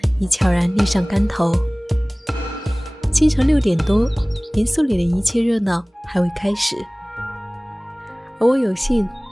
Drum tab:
HH |x-xxx-xxx-xxx-ox|x-xxx-xxx-xxx-ox|x-xxx-xxx-xxx-xx|
SD |--r-r-------r---|--r-r-------r---|--r-r-----------|
T1 |----------------|----------------|------------o---|
T2 |----------------|----------------|--------------o-|
FT |----------------|----------------|---------------o|
BD |o-o-o-o-o-o-o-o-|o-o-o-o-o-o-o-o-|o-o-o-o-o-o-o---|